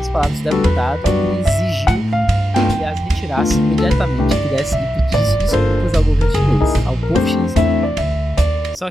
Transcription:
Already playing: upright bass B1, grand piano G4
0.23 upright bass D2, kick, hi-hat pedal, ride
0.50 grand piano G3 B3 D4 F#4 A4, ride
0.64 upright bass E2, grand piano B4, kick, ride
1.04 upright bass F#2, grand piano G3 B3 D4 F#4 D5, kick, hi-hat pedal, ride
1.45 upright bass G2, grand piano E5, kick, ride
1.87 upright bass A2, grand piano F#5, kick, hi-hat pedal, ride
2.13 grand piano F5
2.28 upright bass G2, kick, ride
2.54 grand piano A3 B3 D4 F4 G5, snare, ride
2.68 upright bass F2, hi-hat pedal
2.97 ride
3.10 upright bass E2, kick, ride
3.37 grand piano A3 B3 D4 F4
3.50 upright bass D2, kick, hi-hat pedal, ride
3.78 grand piano A4, ride
3.90 upright bass C2, grand piano B4, kick, ride
4.19 grand piano A3 D4 E4 G4
4.31 upright bass G1, grand piano D5, kick, hi-hat pedal, ride
4.58 ride
4.72 upright bass B1, grand piano E5, kick
4.98 muted upright bass stroke, kick
5.12 upright bass A1, grand piano D5, hi-hat pedal, ride
5.26 upright bass G1
5.39 upright bass E1, ride
5.48 grand piano A#3 D4 A4 B4
5.53 upright bass G1, grand piano F4 C5, kick, ride
5.94 upright bass F1, kick, hi-hat pedal, ride
6.21 grand piano A#4, ride
6.34 upright bass F#1, grand piano G#4, kick, ride
6.61 grand piano A#3 D#4 E4 G#4, muted upright bass stroke, kick
6.75 upright bass A#1, kick, hi-hat pedal, ride
7.03 grand piano A#4
7.15 upright bass F2, grand piano A3 C4 D4 G4 C5, kick, ride
7.56 upright bass E2, grand piano A3 C4 D4 E4 E5, kick, hi-hat pedal, ride
7.83 grand piano D5
7.97 upright bass D2, grand piano E5, kick, ride
8.37 upright bass D#2, grand piano D5, kick, hi-hat pedal, ride
8.65 ride

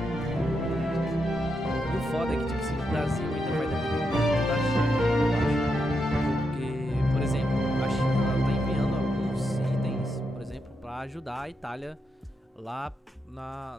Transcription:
Already playing: double bass section A#1, harp A#2 A#3 D4 A#4 D5 F5 A#5, french horn section D3, cello section F3, clarinet D4, viola section F4 A#4, violin section D5 F5, flute F5
0.03 harp F4
0.13 french horn section A#2, cello section D3, harp A#3, trumpet section D4, flute D5, violin section D5
0.24 harp F3
0.35 double bass section C2, harp C3, french horn section C3, timpani C3, cello section E3, trumpet section E4, viola section E4 G4, clarinet E4, violin section C5 E5, flute E5
0.46 harp C4
0.57 harp E3
0.68 harp G4
0.80 harp C5, violin section C5
1.00 violin section D5, harp G5
1.21 french horn section G3, violin section G4 E5 G5, oboe G4, clarinet G4, trumpet section G4, harp C5, flute E5
1.32 harp G4
1.43 harp C4, violin section F5
1.54 harp G3
1.64 double bass section C2, harp C3, cello section C3, timpani C3, viola section C3 E3, french horn section C4, clarinet C5, violin section C5 C6, oboe C5, trumpet section C5, flute G5
1.75 harp C4
1.84 double bass section C2, cello section C3, viola section G3, french horn section A#3, clarinet A#4, violin section A#4 A#5, oboe A#4, trumpet section A#4, flute G5
1.95 harp G4
2.07 double bass section C2, cello section C3, viola section E3
2.27 double bass section C2, cello section C3, viola section C3, harp G5
2.47 double bass section C2, cello section C3, viola section G3, french horn section A3, oboe A4, clarinet A4, violin section A4 A5, trumpet section A4, flute F5
2.58 harp G4
2.68 double bass section C2, cello section C3, viola section E3, harp E4
2.78 harp G3, french horn section G3, clarinet G4, violin section G4 G5, oboe G4, trumpet section G4, flute E5
2.88 double bass section D#2, harp D#3, cello section D#3, viola section D#3 D#4
2.98 harp A#3
3.09 double bass section D#2, cello section D#3, viola section G3, harp D#4
3.15 french horn section F3, clarinet F4, violin section F4 F5, trumpet section F4, oboe F4, flute D5
3.19 harp G4
3.28 double bass section D#2, viola section D#3, cello section D#3, french horn section G3, clarinet G4, oboe G4, violin section G4 G5, trumpet section G4, harp A#4, flute D#5
3.38 harp D#5
3.49 double bass section D#2, viola section D#3, cello section D#3
3.59 harp D#5
3.69 double bass section D#2, cello section D#3, viola section G3, french horn section G3, clarinet G4, oboe G4, violin section G4 G5, trumpet section G4, harp A#4, flute D#5
3.79 harp G4
3.89 double bass section D#2, viola section D#3, cello section D#3, harp D#4
4.00 harp G3
4.11 double bass section A#1, harp A#2, cello section A#2, viola section D3 D4, french horn section D4, violin section D5 D6, oboe D5, clarinet D5, trumpet section D5, flute A#5
4.22 harp A#3
4.32 double bass section A#1, cello section A#2, viola section F3, french horn section C4, harp D4, violin section C5 C6, clarinet C5, trumpet section C5, oboe C5, flute A5
4.43 harp F4
4.54 double bass section A#1, cello section A#2, viola section D3
4.75 double bass section A#1, cello section A#2, viola section D3, harp F5
4.87 harp D5
4.97 double bass section A#1, cello section A#2, viola section F3, french horn section A#3, harp A#4, violin section A#4 A#5, clarinet A#4, trumpet section A#4, oboe A#4, flute F5
5.08 harp F4
5.19 double bass section A#1, cello section A#2, viola section D3
5.31 harp F3, french horn section A3, clarinet A4, violin section A4 A5, oboe A4, trumpet section A4, flute F5
5.42 double bass section D2, cello section D3, harp D3, viola section D3
5.54 harp A3
5.64 double bass section D2, cello section D3, viola section F3
5.73 french horn section G3, harp F4, clarinet G4, violin section G4 G5, oboe G4, trumpet section G4, flute E5
5.88 double bass section D2, viola section D3, cello section D3, french horn section A3, violin section A4 A5, clarinet A4, trumpet section A4, oboe A4, flute F5
6.00 harp D5
6.12 double bass section D2, viola section D3, cello section D3, harp F5
6.25 harp D5
6.37 double bass section D2, cello section D3, viola section F3
6.50 harp F4
6.63 double bass section D2, viola section D3, cello section D3, harp D4
6.76 harp F3
6.88 double bass section C2, harp C3, timpani C3, cello section C3, viola section G3 E4, french horn section C4, clarinet C5, violin section C5 C6, oboe C5, trumpet section C5, flute G5
6.96 timpani C3, harp G3
7.03 timpani C3, harp C4
7.10 timpani C3, harp E4
7.17 timpani C3, harp C5
7.24 timpani C3
7.30 timpani C3
7.38 timpani C3
7.45 timpani C3
7.52 timpani C3
7.59 timpani C3
7.66 timpani C3
7.73 timpani C3
7.80 timpani C3
7.87 timpani C3
7.94 timpani C3
8.01 timpani C3
8.08 timpani C3
8.15 timpani C3
8.22 timpani C3
8.29 timpani C3
8.36 timpani C3
8.44 timpani C3
8.51 timpani C3
8.59 timpani C3
8.66 timpani C3
8.73 timpani C3
8.80 timpani C3
8.87 timpani C3
8.94 timpani C3
9.01 timpani C3
9.08 timpani C3
9.16 timpani C3
9.23 timpani C3
9.29 timpani C3
9.36 timpani C3
9.43 timpani C3
9.50 timpani C3
9.57 timpani C3
9.64 timpani C3
9.71 timpani C3
9.77 timpani C3
9.85 timpani C3
9.92 timpani C3
9.99 timpani C3

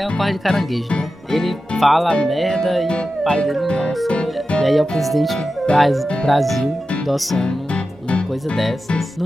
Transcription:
0.08 steel-string acoustic guitar A2 E3 G3 C4 E4 A4
0.48 steel-string acoustic guitar A2 E3 G3 C4 E4 A4
0.89 steel-string acoustic guitar A2 E3 G3 C4 E4 A4
1.29 steel-string acoustic guitar D3 A3 C4 F#4 A4
1.69 steel-string acoustic guitar D3 A3 C4 F#4 A4
2.09 steel-string acoustic guitar D3 A3 C4 F#4 A4, bansuri D5
2.37 bansuri E5
2.49 steel-string acoustic guitar G3 B3 E4 G4
2.74 bansuri E5
2.89 steel-string acoustic guitar G3 B3 E4 G4
3.16 bansuri D5 D#5
3.29 steel-string acoustic guitar G3 B3 E4 G4
3.54 bansuri C#5
3.58 bansuri C5
3.69 steel-string acoustic guitar D#3 G3 A#3 D4 G4
3.95 bansuri A#4
4.09 steel-string acoustic guitar D#3 G3 A#3 D4 G4
4.34 bansuri D5
4.49 steel-string acoustic guitar D#3 G3 A#3 D4 G4, bansuri D#5
4.88 steel-string acoustic guitar C3 G3 B3 E4 G4, bansuri F5
4.95 bansuri E5
5.29 steel-string acoustic guitar C3 G3 B3 E4 G4
5.56 bansuri C5 C#5
5.69 steel-string acoustic guitar C3 G3 B3 E4 G4
5.98 bansuri D5
6.09 steel-string acoustic guitar D3 G3 C4 D4 G4, bansuri E5
6.49 steel-string acoustic guitar D3 G3 C4 D4 G4
6.89 steel-string acoustic guitar D3 G3 C4 D4 G4
7.29 steel-string acoustic guitar G2 D3 F#3 B3 D4 G4
7.69 steel-string acoustic guitar G2 D3 F#3 B3 D4 G4
8.08 steel-string acoustic guitar G2 D3 F#3 B3 D4 G4
8.49 steel-string acoustic guitar A2 E3 G3 C#4 E4 A4
8.89 steel-string acoustic guitar A2 E3 G3 C#4 E4 A4

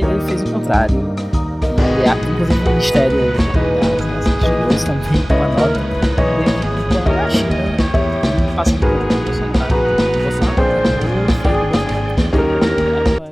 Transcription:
0.01 fingered electric bass D#2, grand piano D#3 D#4 G4 A#4 C#5, french horn section D#3 G3 A#3 D#4, tonewheel organ G3 A#3 D#4, kick, closed hi-hat
0.08 grand piano D#5
0.29 cross-stick, closed hi-hat
0.45 fingered electric bass A#2, closed hi-hat
0.73 fingered electric bass G#2, kick, cross-stick, closed hi-hat
0.88 fingered electric bass G2, kick, closed hi-hat
1.17 cross-stick, closed hi-hat
1.33 fingered electric bass D#2, grand piano A#5 D#6, kick, closed hi-hat
1.62 grand piano A#4 D#5, kick, cross-stick, closed hi-hat
1.77 fingered electric bass G#1, grand piano G#2 F#4 G#4 B4 D5, horn section B3 D#4 G#4, tonewheel organ G#4 D#5 F#5 B5, kick, crash
1.83 grand piano D#5
2.05 fingered electric bass A#1, snare, ride
2.22 fingered electric bass B1, ride
2.50 horn section B4, kick, snare, ride
2.65 fingered electric bass A#1, horn section D#4 F#4 B4, grand piano F#4 G#4 B4 F#5, kick, ride
2.94 fingered electric bass B1, snare, ride
3.09 fingered electric bass C#2, ride
3.38 fingered electric bass F1, horn section C#5, kick, snare, ride
3.54 fingered electric bass E1, grand piano E3 D#4 F#4 B4 D#5, horn section D#4 G#4 B4, tonewheel organ B4 G#5 D#6, kick, ride
3.61 grand piano G#4
3.82 fingered electric bass F#1, snare, ride
3.98 fingered electric bass G#1, horn section B3 D#4 G#4, ride
4.26 kick, snare, ride
4.41 fingered electric bass A#1, grand piano E3 G#4 B4 D#5, horn section B3 D#4 G#4, kick, ride
4.70 fingered electric bass G#1, horn section B3 D#4 G#4, snare, ride
4.86 fingered electric bass F#1, ride
5.14 kick, snare, ride
5.30 fingered electric bass C#2, grand piano C#3 E4 B4 C#5 D#5, tonewheel organ C#5 B5, kick, ride
5.57 fingered electric bass D#2, horn section A#4, snare, ride
5.74 fingered electric bass C#2, horn section D#4 E4 B4, ride
6.02 kick, snare, ride
6.17 fingered electric bass B1, grand piano E3 B4 C#5 D#5, horn section E4 G#4 C#5, kick, ride
6.46 fingered electric bass A#1, snare, ride
6.62 fingered electric bass G#1, horn section B3 E4 G#4, ride
6.90 kick, snare, ride
7.06 fingered electric bass D#2, grand piano D#3 E4 G4 C#5 D#5, horn section C#4 G4 A#4, tonewheel organ G5 D#6, kick, ride
7.34 fingered electric bass G2, snare, ride
7.50 fingered electric bass D#2, horn section D#5, ride
7.78 horn section E4 G4 C#5, kick, snare, ride
7.94 fingered electric bass E2, grand piano E4 G4 C#5 E5, kick, ride
8.23 fingered electric bass C#2, snare, ride
8.38 fingered electric bass E2, kick, ride
8.66 fingered electric bass D#2, kick, snare, ride
8.81 fingered electric bass G#1, grand piano G#2 F#4 G#4 A#4 B4, tonewheel organ B3 G#4 F#5 A#5, horn section B3 D#4 G#4, kick, ride
9.10 fingered electric bass A#1, snare, ride
9.26 fingered electric bass B1, ride
9.54 horn section B4, kick, snare, ride
9.69 fingered electric bass A#1, horn section D#4 F#4 B4, grand piano F#4 G#4 B4 A#5, kick, ride
9.98 fingered electric bass G#1, snare, ride
10.13 fingered electric bass B1, ride
10.41 horn section C#5, kick, snare, ride
10.57 fingered electric bass A#1, grand piano A#2 C4 G#4 C5 G5, horn section F4 G#4 C5, tonewheel organ G#4 D5 G5 C6, kick, ride
10.62 grand piano D4
10.85 fingered electric bass C2, snare, ride
11.01 fingered electric bass A#1, horn section C4 D4 G#4, ride
11.28 kick, snare, ride
11.44 fingered electric bass G#1, horn section C4 D4 G#4, grand piano D4 G#4 D5 G5, kick, ride
11.73 fingered electric bass G1, horn section C4 D4 G#4, snare, ride
11.89 fingered electric bass G#1, ride
12.17 fingered electric bass E2, kick, snare, ride
12.33 fingered electric bass D#2, grand piano D#3 C#4 D#4 G4 G#4, tonewheel organ G4 C#5 D#5 A#5, kick, ride
12.38 grand piano A#4
12.62 fingered electric bass E2, horn section C#4 G4 A#4, snare, ride
12.77 fingered electric bass D#2, ride
13.05 kick, snare, ride

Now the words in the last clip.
ele fez o contrário. E a- inclusive o Ministério das Relações Exteriores também deu uma nota meio que culpando a China e passando pano pro Bolsonaro. Bolsonaro não, né? Pro filho do Bolsonaro. É tudo a mesma